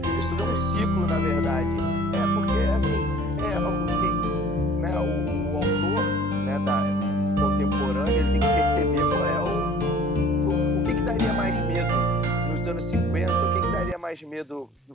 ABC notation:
X:1
M:4/4
L:1/16
Q:"Swing 16ths" 1/4=86
K:Dm
V:1 name="Mandolin"
c2 d3 z e z3 e z d z c z | c2 z d2 z d z8 z | B2 c3 z d z3 d z c z B z | f2 z d c2 d z8 z |
g2 z f d2 f z4 z d3 z |]
V:2 name="Nylon-string guitar" clef=bass
E,2 C2 G,2 E2 E,4 G,2 C2 | D,2 D2 F,2 F2 D,4 F,2 D2 | G,,2 B,2 G,2 D2 G,,4 G,2 B,2 | [D,A]2 D2 F,2 F2 D,2 D2 F,2 A2 |
[B,,B]2 B,2 F,2 D4 B,2 F,2 B2 |]
V:3 name="Fingered electric bass" clef=bass
E,,,8- E,,,2 G,,,4 C,,2 | D,,3 A,,,3 A,,,4 D,,4 F,,,2 | G,,,8- G,,,2 D,,4 C,,2 | D,,3 G,,,3 A,,,4 D,,4 A,,,2 |
B,,,8- B,,,2 F,,4 A,,,2 |]